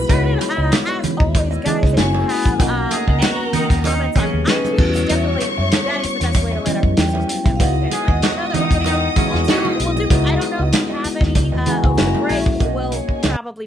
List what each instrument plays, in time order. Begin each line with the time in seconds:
Already playing: tine electric piano G#3 B3 D#4 E4 F#4, vibraphone B4, violin section B4 B5
0.09 fingered electric bass C#2, tine electric piano G#3 B3 D#4 E4 F#4, clean electric guitar E4 F#4 B4 D#5, vibraphone C#5, kick, closed hi-hat, muted conga
0.40 muted clean electric guitar stroke, closed hi-hat, muted conga
0.57 fingered electric bass C#2, clean electric guitar E4 F#4 B4 D#5
0.72 muted clean electric guitar stroke, snare, closed hi-hat, high conga
0.88 clean electric guitar E4 F#4 B4 D#5
1.03 muted clean electric guitar stroke, muted fingered electric bass stroke, closed hi-hat, low conga
1.20 fingered electric bass D#2, muted clean electric guitar stroke, kick
1.35 muted clean electric guitar stroke, kick, closed hi-hat, muted conga
1.51 clean electric guitar E4 F#4 B4 D#5
1.65 tine electric piano G#3 B3 D#4 E4 G#4, vibraphone D#5, muted clean electric guitar stroke, muted fingered electric bass stroke, closed hi-hat, muted conga, low conga
1.82 fingered electric bass C#2, muted clean electric guitar stroke, kick, snare
1.97 fingered electric bass F#1, tine electric piano G#3 A#3 C#4 E4 F#4, violin section C#5 C#6, vibraphone G#5, muted clean electric guitar stroke, snare, closed hi-hat, high conga
2.13 clean electric guitar A#3 E4 G#4 C#5, violin section B3 B4, high conga
2.21 violin section C#4 C#5
2.28 violin section D#4 D#5, muted clean electric guitar stroke, open hi-hat
2.37 violin section E4 E5
2.45 fingered electric bass A#1, violin section F#4 F#5, muted clean electric guitar stroke, kick, closed hi-hat
2.52 violin section G#4 G#5
2.59 fingered electric bass B1, tine electric piano A#3 B3 C#4 D#4 F4, clean electric guitar D#4 F#4 A#4 D#5, violin section A#4 A#5, vibraphone F#5, kick, closed hi-hat, muted conga
2.67 tine electric piano F#4
2.91 horn section G#3 G#4, muted clean electric guitar stroke, closed hi-hat, muted conga
3.08 fingered electric bass C#2, clean electric guitar D#4 F#4 A#4 D#5, kick
3.22 horn section F#3 F#4, clean electric guitar D#4 F#4 A#4 D#5, snare, closed hi-hat, high conga
3.40 muted clean electric guitar stroke
3.53 horn section D#3 D#4, clean electric guitar D#4 F#4 A#4 F#5, muted fingered electric bass stroke, closed hi-hat, low conga
3.70 fingered electric bass D#2, muted clean electric guitar stroke, kick, snare, closed hi-hat
3.84 horn section D#3 D#4, clean electric guitar D#4 F#4 A#4 D#5, vibraphone D#5, closed hi-hat, muted conga
4.02 muted clean electric guitar stroke
4.15 horn section C#3 C#4, tine electric piano F#3 B3 C#4 D#4 G4, clean electric guitar D#4 F#4 A#4 D#5, vibraphone C#5, muted fingered electric bass stroke, kick, closed hi-hat, low conga
4.23 tine electric piano G#4
4.33 fingered electric bass D#2, muted clean electric guitar stroke
4.47 horn section C#3 C#4, clean electric guitar D#4 F#4 A#4 D#5, vibraphone B4, snare, closed hi-hat, high conga
4.65 high conga
4.78 fingered electric bass E2, tine electric piano G3 B3 C#4 E4 F#4, violin section C#5 C#6, muted clean electric guitar stroke, kick, crash
4.95 muted clean electric guitar stroke, closed hi-hat, high conga
5.09 fingered electric bass E2, clean electric guitar C#4 G4 B4 E5, vibraphone C#5, closed hi-hat, muted conga
5.40 muted clean electric guitar stroke, closed hi-hat, muted conga
5.58 fingered electric bass F#2, clean electric guitar C#4 G4 B4 E5
5.72 snare, closed hi-hat, high conga
5.88 clean electric guitar C#4 G4 B4 E5
6.03 muted clean electric guitar stroke, muted fingered electric bass stroke, closed hi-hat
6.20 fingered electric bass E2, muted clean electric guitar stroke, snare, closed hi-hat
6.35 muted clean electric guitar stroke, kick, closed hi-hat, muted conga
6.51 clean electric guitar C#4 G4 B4 E5
6.66 tine electric piano F#3 G3 B3 C#4 E4, vibraphone D#5, muted clean electric guitar stroke, muted fingered electric bass stroke, closed hi-hat, muted conga, low conga
6.83 fingered electric bass F#2, muted clean electric guitar stroke, kick
6.97 fingered electric bass E2, vibraphone G5, muted clean electric guitar stroke, snare, closed hi-hat, high conga
7.13 clean electric guitar C#4 G4 B4 E5, high conga
7.28 muted clean electric guitar stroke, closed hi-hat
7.45 fingered electric bass B1, muted clean electric guitar stroke, kick, closed hi-hat, high conga
7.56 tine electric piano G#3 B3, clean electric guitar E4, violin section D#5, vibraphone F5
7.60 fingered electric bass C#2, tine electric piano D#4 E4 F#4, clean electric guitar F#4 B4 D#5, vibraphone F#5, violin section D#6, kick, closed hi-hat, muted conga
7.91 horn section G#3 G#4, vibraphone G#5, muted clean electric guitar stroke, closed hi-hat, muted conga
8.08 fingered electric bass D#2, clean electric guitar E4 F#4 B4 D#5, vibraphone F#5, kick
8.22 horn section F#3 F#4, clean electric guitar E4 F#4 B4 D#5, snare, closed hi-hat, high conga
8.53 horn section D#3 D#4, clean electric guitar E4 F#4 B4 E5, muted fingered electric bass stroke, closed hi-hat, low conga
8.71 fingered electric bass E2, muted clean electric guitar stroke, kick, closed hi-hat
8.84 horn section D#3 D#4, clean electric guitar E4 F#4 B4 D#5, closed hi-hat, muted conga
9.04 muted clean electric guitar stroke
9.16 horn section C#3 C#4, tine electric piano G#3 B3 D#4 E4 F#4, clean electric guitar E4 F#4 B4 D#5, muted fingered electric bass stroke, kick, closed hi-hat, muted conga, low conga
9.33 fingered electric bass E2, muted clean electric guitar stroke, snare
9.47 horn section C#3 C#4, clean electric guitar E4 F#4 B4 D#5, snare, closed hi-hat, high conga
9.65 high conga
9.79 fingered electric bass B1, muted clean electric guitar stroke, closed hi-hat
9.96 muted clean electric guitar stroke, high conga
10.10 fingered electric bass C#2, tine electric piano G#3 B3 D#4 E4 F#4, clean electric guitar E4 F#4 B4 D#5, kick, closed hi-hat, muted conga
10.41 muted clean electric guitar stroke, closed hi-hat, muted conga
10.58 fingered electric bass C#2, clean electric guitar E4 F#4 B4 D#5
10.73 muted clean electric guitar stroke, snare, closed hi-hat, high conga
10.90 clean electric guitar E4 F#4 B4 D#5
11.04 muted clean electric guitar stroke, muted fingered electric bass stroke, closed hi-hat
11.21 fingered electric bass D#2, muted clean electric guitar stroke, kick, snare
11.35 fingered electric bass C#2, muted clean electric guitar stroke, kick, closed hi-hat, muted conga
11.52 fingered electric bass D#2, clean electric guitar E4 F#4 B4 D#5
11.66 tine electric piano G#3 B3 D#4 E4 F#4, vibraphone G#5, muted clean electric guitar stroke, closed hi-hat, muted conga, low conga
11.83 fingered electric bass C#2, muted clean electric guitar stroke, kick
11.97 fingered electric bass F#1, tine electric piano G#3 A#3 C#4 E4 F#4, violin section A#4 A#5, muted clean electric guitar stroke, snare, closed hi-hat, high conga
12.14 muted clean electric guitar stroke, high conga
12.28 fingered electric bass A#1, clean electric guitar A#3 E4 G#4 C#5, vibraphone E5, open hi-hat
12.46 muted clean electric guitar stroke, kick, high conga
12.60 fingered electric bass B1, tine electric piano A#3 B3 C#4 D#4 F#4, clean electric guitar B3 F#4 A#4 D#5, violin section G#4 G#5, vibraphone D#5, kick, closed hi-hat, muted conga
12.91 vibraphone C#5, muted clean electric guitar stroke, closed hi-hat, muted conga
13.08 clean electric guitar B3 F#4 A#4 D#5, muted fingered electric bass stroke, kick
13.22 fingered electric bass C#2, clean electric guitar B3 F#4 A#4 D#5, snare, closed hi-hat, high conga